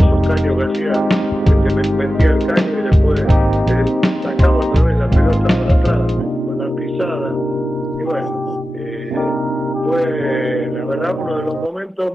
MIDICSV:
0, 0, Header, 1, 7, 480
1, 0, Start_track
1, 0, Key_signature, -3, "minor"
1, 0, Tempo, 731707
1, 239, Time_signature, 4, 2, 24, 8
1, 7650, End_track
2, 0, Start_track
2, 0, Title_t, "Muted trumpet"
2, 0, Program_c, 0, 59
2, 4330, Note_on_c, 0, 70, 83
2, 5258, Note_off_c, 0, 70, 0
2, 5284, Note_on_c, 0, 67, 80
2, 5640, Note_off_c, 0, 67, 0
2, 6011, Note_on_c, 0, 70, 89
2, 6363, Note_off_c, 0, 70, 0
2, 6391, Note_on_c, 0, 67, 69
2, 6602, Note_off_c, 0, 67, 0
2, 7650, End_track
3, 0, Start_track
3, 0, Title_t, "Tine electric piano"
3, 0, Program_c, 1, 4
3, 0, Control_c, 1, 64, 127
3, 0, Note_on_c, 1, 60, 91
3, 0, Note_on_c, 1, 63, 84
3, 7, Control_c, 1, 64, 0
3, 12, Note_on_c, 1, 56, 91
3, 17, Note_on_c, 1, 67, 105
3, 117, Control_c, 1, 64, 127
3, 472, Note_off_c, 1, 60, 0
3, 478, Note_off_c, 1, 63, 0
3, 485, Note_off_c, 1, 56, 0
3, 488, Note_off_c, 1, 67, 0
3, 584, Note_on_c, 1, 56, 92
3, 601, Note_on_c, 1, 60, 89
3, 616, Note_on_c, 1, 63, 75
3, 629, Note_on_c, 1, 67, 98
3, 830, Note_off_c, 1, 56, 0
3, 838, Note_off_c, 1, 60, 0
3, 846, Note_off_c, 1, 63, 0
3, 852, Note_off_c, 1, 67, 0
3, 927, Note_on_c, 1, 56, 76
3, 942, Note_on_c, 1, 60, 76
3, 959, Note_on_c, 1, 63, 65
3, 975, Note_on_c, 1, 67, 86
3, 1261, Note_off_c, 1, 56, 0
3, 1268, Note_off_c, 1, 60, 0
3, 1277, Note_off_c, 1, 63, 0
3, 1285, Note_off_c, 1, 67, 0
3, 1408, Note_on_c, 1, 56, 82
3, 1425, Note_on_c, 1, 60, 69
3, 1437, Note_on_c, 1, 63, 67
3, 1454, Note_on_c, 1, 70, 78
3, 1887, Note_off_c, 1, 56, 0
3, 1895, Note_off_c, 1, 60, 0
3, 1901, Note_off_c, 1, 63, 0
3, 1909, Note_off_c, 1, 70, 0
3, 2132, Note_on_c, 1, 58, 108
3, 2147, Note_on_c, 1, 60, 106
3, 2164, Note_on_c, 1, 63, 118
3, 2167, Control_c, 1, 64, 0
3, 2178, Note_on_c, 1, 67, 121
3, 2292, Control_c, 1, 64, 127
3, 2608, Note_off_c, 1, 58, 0
3, 2616, Note_off_c, 1, 60, 0
3, 2624, Note_off_c, 1, 63, 0
3, 2631, Note_off_c, 1, 67, 0
3, 2864, Note_on_c, 1, 58, 68
3, 2879, Note_on_c, 1, 60, 79
3, 2888, Note_on_c, 1, 84, 70
3, 2898, Note_on_c, 1, 63, 84
3, 2912, Note_on_c, 1, 67, 93
3, 3015, Note_off_c, 1, 84, 0
3, 3022, Note_on_c, 1, 82, 72
3, 3111, Note_off_c, 1, 58, 0
3, 3113, Note_off_c, 1, 82, 0
3, 3119, Note_off_c, 1, 60, 0
3, 3127, Note_on_c, 1, 80, 71
3, 3128, Note_off_c, 1, 63, 0
3, 3128, Control_c, 1, 64, 0
3, 3135, Note_off_c, 1, 67, 0
3, 3260, Control_c, 1, 64, 127
3, 3339, Note_on_c, 1, 56, 78
3, 3347, Note_off_c, 1, 80, 0
3, 3355, Note_on_c, 1, 60, 88
3, 3362, Note_on_c, 1, 77, 71
3, 3372, Note_on_c, 1, 63, 76
3, 3385, Note_on_c, 1, 65, 94
3, 3492, Note_off_c, 1, 77, 0
3, 3502, Note_on_c, 1, 77, 64
3, 3593, Note_off_c, 1, 77, 0
3, 3605, Note_off_c, 1, 63, 0
3, 3607, Note_on_c, 1, 72, 71
3, 3608, Note_on_c, 1, 75, 66
3, 3609, Note_on_c, 1, 68, 51
3, 3612, Note_off_c, 1, 65, 0
3, 3735, Note_off_c, 1, 75, 0
3, 3742, Note_on_c, 1, 77, 69
3, 3812, Note_off_c, 1, 56, 0
3, 3820, Note_off_c, 1, 60, 0
3, 3831, Note_off_c, 1, 72, 0
3, 3832, Note_off_c, 1, 68, 0
3, 3841, Note_on_c, 1, 68, 69
3, 3848, Note_on_c, 1, 65, 62
3, 3974, Note_off_c, 1, 68, 0
3, 3977, Note_off_c, 1, 65, 0
3, 3984, Note_on_c, 1, 65, 62
3, 3989, Note_on_c, 1, 62, 50
3, 4052, Note_on_c, 1, 48, 105
3, 4056, Note_off_c, 1, 77, 0
3, 4063, Note_on_c, 1, 58, 88
3, 4066, Note_off_c, 1, 62, 0
3, 4074, Note_on_c, 1, 62, 90
3, 4085, Note_on_c, 1, 63, 95
3, 4086, Control_c, 1, 64, 0
3, 4098, Note_on_c, 1, 67, 113
3, 4203, Control_c, 1, 64, 127
3, 4210, Note_off_c, 1, 65, 0
3, 4529, Note_off_c, 1, 48, 0
3, 4534, Note_off_c, 1, 58, 0
3, 4539, Note_off_c, 1, 62, 0
3, 4545, Note_off_c, 1, 63, 0
3, 4552, Note_off_c, 1, 67, 0
3, 4776, Note_on_c, 1, 48, 73
3, 4789, Note_on_c, 1, 58, 58
3, 4798, Note_on_c, 1, 62, 68
3, 4812, Note_on_c, 1, 63, 54
3, 4825, Note_on_c, 1, 67, 74
3, 5419, Note_off_c, 1, 48, 0
3, 5425, Note_off_c, 1, 58, 0
3, 5430, Note_off_c, 1, 62, 0
3, 5437, Note_off_c, 1, 63, 0
3, 5443, Note_off_c, 1, 67, 0
3, 5971, Note_on_c, 1, 48, 102
3, 5981, Note_on_c, 1, 58, 86
3, 5993, Note_on_c, 1, 62, 89
3, 6005, Note_on_c, 1, 63, 95
3, 6015, Note_on_c, 1, 67, 117
3, 6448, Note_off_c, 1, 48, 0
3, 6453, Note_off_c, 1, 58, 0
3, 6459, Note_off_c, 1, 62, 0
3, 6465, Note_off_c, 1, 63, 0
3, 6470, Note_off_c, 1, 67, 0
3, 6688, Note_on_c, 1, 48, 67
3, 6696, Note_on_c, 1, 58, 66
3, 6711, Note_on_c, 1, 62, 65
3, 6721, Note_on_c, 1, 63, 65
3, 6733, Note_on_c, 1, 70, 85
3, 7202, Note_on_c, 1, 75, 58
3, 7208, Note_on_c, 1, 72, 50
3, 7332, Note_off_c, 1, 75, 0
3, 7335, Note_off_c, 1, 48, 0
3, 7335, Note_on_c, 1, 79, 61
3, 7338, Note_off_c, 1, 72, 0
3, 7339, Note_off_c, 1, 58, 0
3, 7340, Note_on_c, 1, 75, 49
3, 7346, Note_off_c, 1, 62, 0
3, 7351, Note_off_c, 1, 63, 0
3, 7357, Note_off_c, 1, 70, 0
3, 7564, Note_off_c, 1, 75, 0
3, 7565, Note_off_c, 1, 79, 0
3, 7572, Note_on_c, 1, 75, 61
3, 7576, Note_on_c, 1, 72, 52
3, 7650, Note_off_c, 1, 72, 0
3, 7650, Note_off_c, 1, 75, 0
3, 7650, End_track
4, 0, Start_track
4, 0, Title_t, "Analog synth pad"
4, 0, Program_c, 2, 89
4, 0, Note_on_c, 2, 51, 80
4, 0, Note_on_c, 2, 56, 65
4, 0, Note_on_c, 2, 65, 69
4, 0, Note_on_c, 2, 67, 88
4, 2136, Note_off_c, 2, 65, 0
4, 2160, Note_on_c, 2, 60, 68
4, 3090, Note_off_c, 2, 67, 0
4, 3091, Note_off_c, 2, 56, 0
4, 3109, Note_on_c, 2, 56, 64
4, 3110, Note_off_c, 2, 60, 0
4, 3112, Note_on_c, 2, 65, 80
4, 3115, Note_on_c, 2, 58, 69
4, 4051, Note_off_c, 2, 51, 0
4, 4064, Note_off_c, 2, 56, 0
4, 4066, Note_off_c, 2, 65, 0
4, 4067, Note_off_c, 2, 58, 0
4, 7650, End_track
5, 0, Start_track
5, 0, Title_t, "Fingered electric bass"
5, 0, Program_c, 3, 33
5, 0, Note_on_c, 3, 29, 92
5, 416, Note_off_c, 3, 29, 0
5, 965, Note_on_c, 3, 31, 81
5, 1656, Note_off_c, 3, 31, 0
5, 1918, Note_on_c, 3, 31, 82
5, 2127, Note_off_c, 3, 31, 0
5, 2161, Note_on_c, 3, 32, 98
5, 2368, Note_off_c, 3, 32, 0
5, 2403, Note_on_c, 3, 34, 86
5, 2523, Note_off_c, 3, 34, 0
5, 3114, Note_on_c, 3, 34, 107
5, 3325, Note_off_c, 3, 34, 0
5, 3361, Note_on_c, 3, 32, 93
5, 3604, Note_off_c, 3, 32, 0
5, 3604, Note_on_c, 3, 34, 92
5, 3810, Note_off_c, 3, 34, 0
5, 3843, Note_on_c, 3, 34, 87
5, 4049, Note_off_c, 3, 34, 0
5, 7650, End_track
6, 0, Start_track
6, 0, Title_t, "Muted fingered electric bass strokes"
6, 864, Note_on_c, 9, 29, 45
6, 930, Note_off_c, 9, 29, 0
6, 7650, End_track
7, 0, Start_track
7, 0, Title_t, "Drums"
7, 1, Note_on_c, 9, 42, 59
7, 66, Note_off_c, 9, 42, 0
7, 154, Note_on_c, 9, 42, 53
7, 220, Note_off_c, 9, 42, 0
7, 244, Note_on_c, 9, 42, 88
7, 310, Note_off_c, 9, 42, 0
7, 490, Note_on_c, 9, 42, 59
7, 556, Note_off_c, 9, 42, 0
7, 619, Note_on_c, 9, 42, 48
7, 684, Note_off_c, 9, 42, 0
7, 726, Note_on_c, 9, 38, 106
7, 737, Note_on_c, 9, 42, 75
7, 792, Note_off_c, 9, 38, 0
7, 803, Note_off_c, 9, 42, 0
7, 961, Note_on_c, 9, 36, 96
7, 961, Note_on_c, 9, 42, 70
7, 1027, Note_off_c, 9, 36, 0
7, 1027, Note_off_c, 9, 42, 0
7, 1113, Note_on_c, 9, 42, 51
7, 1178, Note_off_c, 9, 42, 0
7, 1206, Note_on_c, 9, 42, 83
7, 1272, Note_off_c, 9, 42, 0
7, 1440, Note_on_c, 9, 36, 80
7, 1446, Note_on_c, 9, 42, 57
7, 1506, Note_off_c, 9, 36, 0
7, 1512, Note_off_c, 9, 42, 0
7, 1579, Note_on_c, 9, 42, 48
7, 1645, Note_off_c, 9, 42, 0
7, 1688, Note_on_c, 9, 38, 117
7, 1698, Note_on_c, 9, 42, 77
7, 1753, Note_off_c, 9, 38, 0
7, 1764, Note_off_c, 9, 42, 0
7, 1915, Note_on_c, 9, 36, 95
7, 1922, Note_on_c, 9, 42, 59
7, 1981, Note_off_c, 9, 36, 0
7, 1987, Note_off_c, 9, 42, 0
7, 2077, Note_on_c, 9, 42, 54
7, 2142, Note_off_c, 9, 42, 0
7, 2158, Note_on_c, 9, 36, 95
7, 2166, Note_on_c, 9, 42, 78
7, 2224, Note_off_c, 9, 36, 0
7, 2232, Note_off_c, 9, 42, 0
7, 2315, Note_on_c, 9, 42, 33
7, 2381, Note_off_c, 9, 42, 0
7, 2411, Note_on_c, 9, 42, 60
7, 2476, Note_off_c, 9, 42, 0
7, 2537, Note_on_c, 9, 42, 46
7, 2603, Note_off_c, 9, 42, 0
7, 2645, Note_on_c, 9, 38, 111
7, 2656, Note_on_c, 9, 42, 75
7, 2711, Note_off_c, 9, 38, 0
7, 2722, Note_off_c, 9, 42, 0
7, 2770, Note_on_c, 9, 42, 34
7, 2788, Note_on_c, 9, 38, 38
7, 2836, Note_off_c, 9, 42, 0
7, 2854, Note_off_c, 9, 38, 0
7, 2881, Note_on_c, 9, 36, 109
7, 2881, Note_on_c, 9, 42, 72
7, 2946, Note_off_c, 9, 36, 0
7, 2946, Note_off_c, 9, 42, 0
7, 3031, Note_on_c, 9, 42, 49
7, 3096, Note_off_c, 9, 42, 0
7, 3112, Note_on_c, 9, 36, 78
7, 3122, Note_on_c, 9, 42, 73
7, 3177, Note_off_c, 9, 36, 0
7, 3187, Note_off_c, 9, 42, 0
7, 3358, Note_on_c, 9, 36, 79
7, 3362, Note_on_c, 9, 42, 58
7, 3424, Note_off_c, 9, 36, 0
7, 3427, Note_off_c, 9, 42, 0
7, 3495, Note_on_c, 9, 42, 51
7, 3560, Note_off_c, 9, 42, 0
7, 3602, Note_on_c, 9, 38, 121
7, 3613, Note_on_c, 9, 42, 80
7, 3668, Note_off_c, 9, 38, 0
7, 3678, Note_off_c, 9, 42, 0
7, 3735, Note_on_c, 9, 36, 92
7, 3738, Note_on_c, 9, 42, 34
7, 3800, Note_off_c, 9, 36, 0
7, 3804, Note_off_c, 9, 42, 0
7, 3840, Note_on_c, 9, 42, 61
7, 3905, Note_off_c, 9, 42, 0
7, 3995, Note_on_c, 9, 42, 53
7, 4060, Note_off_c, 9, 42, 0
7, 7650, End_track
0, 0, End_of_file